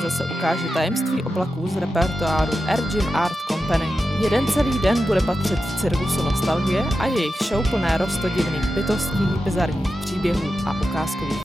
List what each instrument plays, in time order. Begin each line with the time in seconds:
Already playing: lead electric guitar F5
0.05 distorted electric guitar F2 C3
0.29 distorted electric guitar F2 C3 F3
0.66 distorted electric guitar C3 G3
0.78 distorted electric guitar F2 C3
0.92 distorted electric guitar C3 G3 C4
1.16 distorted electric guitar F2 C3
1.29 distorted electric guitar G2 D3
1.42 distorted electric guitar F2 C3
1.65 distorted electric guitar G2 D3 G3
1.90 distorted electric guitar F2 C3
2.02 fingered electric bass G1, distorted electric guitar G2 D3 G3, lead electric guitar F5, kick, closed hi-hat
2.27 closed hi-hat
2.39 fingered electric bass D#2, distorted electric guitar D#3 A#3 D#4, kick
2.52 snare, closed hi-hat
2.75 closed hi-hat, low conga
2.86 fingered electric bass G1, distorted electric guitar G2
2.90 distorted electric guitar D3
3.00 fingered electric bass G1, distorted electric guitar G2 D3, lead electric guitar D5, kick, closed hi-hat
3.25 closed hi-hat, high conga
3.49 lead electric guitar D5, snare, closed hi-hat
3.60 fingered electric bass G1, distorted electric guitar G2 D3
3.73 fingered electric bass D#2, distorted electric guitar D#3 A#3 D#4, kick, closed hi-hat, low conga
3.85 high conga
3.98 fingered electric bass G1, distorted electric guitar G2 D3, lead electric guitar D5, kick, closed hi-hat
4.10 high conga
4.22 fingered electric bass G1, distorted electric guitar G2 D3 G3, closed hi-hat
4.47 snare, closed hi-hat
4.60 fingered electric bass D2, distorted electric guitar D3 A3, kick
4.70 fingered electric bass G1, distorted electric guitar G2 D3, closed hi-hat, low conga
4.83 fingered electric bass D#2, distorted electric guitar D#3 A#3 D#4, kick, snare
4.95 lead electric guitar E5, closed hi-hat
5.07 fingered electric bass G1, distorted electric guitar G2 D3
5.19 fingered electric bass A1, distorted electric guitar A2 E3, kick, closed hi-hat, high conga
5.31 fingered electric bass G1, distorted electric guitar G2 D3
5.44 lead electric guitar F5, snare, closed hi-hat
5.56 fingered electric bass A#1, distorted electric guitar A#2 F3 A#3, kick
5.68 closed hi-hat, low conga
5.80 fingered electric bass G1, distorted electric guitar G2 D3, high conga
5.94 fingered electric bass F1, distorted electric guitar F2 C3 F3, lead electric guitar D5, kick, closed hi-hat
6.05 high conga
6.18 closed hi-hat
6.30 fingered electric bass C2, distorted electric guitar C3 G3 C4, kick
6.42 snare, closed hi-hat
6.67 closed hi-hat, low conga
6.79 fingered electric bass F1, distorted electric guitar F2 C3
6.91 fingered electric bass F1, distorted electric guitar F2 C3, lead electric guitar C5, kick, closed hi-hat
7.15 lead electric guitar D5, closed hi-hat, high conga
7.40 lead electric guitar E5, snare, closed hi-hat
7.53 fingered electric bass F1, distorted electric guitar F2 C3
7.64 fingered electric bass C2, distorted electric guitar C3 G3 C4, lead electric guitar F5, kick, closed hi-hat, low conga
7.78 high conga
7.89 fingered electric bass G1, distorted electric guitar G2 D3 G3, kick, closed hi-hat
8.03 high conga
8.14 fingered electric bass A#1, distorted electric guitar A#2 F3 A#3, closed hi-hat
8.38 fingered electric bass C2, distorted electric guitar C3 G3 C4, snare, closed hi-hat
8.63 fingered electric bass F1, distorted electric guitar F2 C3 F3, kick, closed hi-hat, high conga, low conga
8.89 snare
9.12 fingered electric bass G1, distorted electric guitar G2 D3 G3, high tom, high conga
9.24 high tom, low conga
9.36 fingered electric bass G1, distorted electric guitar G2 D3, mid tom
9.47 fingered electric bass G1, distorted electric guitar G2 D3
9.59 fingered electric bass A#1, distorted electric guitar A#2 F3, floor tom, low conga
9.71 fingered electric bass C2, distorted electric guitar C3 G3, floor tom, high conga
9.85 fingered electric bass G1, distorted electric guitar G2 D3, lead electric guitar E5, kick, closed hi-hat
9.89 distorted electric guitar G3
10.09 closed hi-hat
10.22 fingered electric bass G1
10.34 lead electric guitar D5, kick, snare, closed hi-hat
10.58 fingered electric bass A#1, closed hi-hat
10.83 fingered electric bass C2, distorted electric guitar C3 G3 C4, lead electric guitar C5, kick, closed hi-hat
10.96 snare
11.07 closed hi-hat
11.19 fingered electric bass G#1
11.30 snare, closed hi-hat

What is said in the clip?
zase ukáže tajemství oblaků z repertoáru Air Gym Art Company. Jeden celý den bude patřit cirkusu nostalgie a jejich show plné rostodivných bytostí, bizarních příběhů a ukázkových